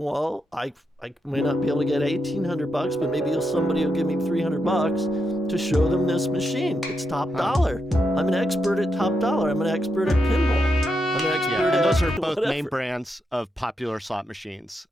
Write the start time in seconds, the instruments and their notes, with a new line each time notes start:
1.34 tine electric piano C#3 C#4 D#4
1.40 tine electric piano F#4 B4
2.83 tine electric piano F#4 B4
3.01 tine electric piano G#4 D#5
3.20 tine electric piano G#4 C#5
3.38 tine electric piano F#4 B4
3.54 tine electric piano F#3 C#4 E4 G#4
3.58 tine electric piano B4
4.64 tine electric piano G#3 D#4 F#4 A#4
4.68 tine electric piano C#5
5.71 tine electric piano C#3 C#4, kick, closed hi-hat
5.75 tine electric piano F#4 B4 D#5
6.46 closed hi-hat
6.83 finger snap, closed hi-hat
7.55 kick, closed hi-hat
7.91 tine electric piano F#3 C#4 G#4 B4 E5, kick, closed hi-hat
8.64 closed hi-hat
8.99 tine electric piano G#3 D#4 F#4 A#4
9.03 tine electric piano C#5
10.06 tine electric piano C#3 C#4, tenor saxophone D4, kick, closed hi-hat
10.11 fingered electric bass C#2, tenor saxophone D#4, tine electric piano F#4 B4
10.15 tine electric piano D#5
10.83 closed hi-hat
10.87 tenor saxophone F#4
11.19 finger snap, closed hi-hat
11.60 tenor saxophone E4
11.92 fingered electric bass F1, kick, closed hi-hat
11.97 tenor saxophone D#4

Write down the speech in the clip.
well, I I may not be able to get eighteen hundred bucks, but maybe somebody will give me three hundred bucks to show them this machine. It's top dollar. I'm an expert at top dollar. I'm an expert at pinball. I'm an expert Yeah, and at those are both name brands of popular slot machines.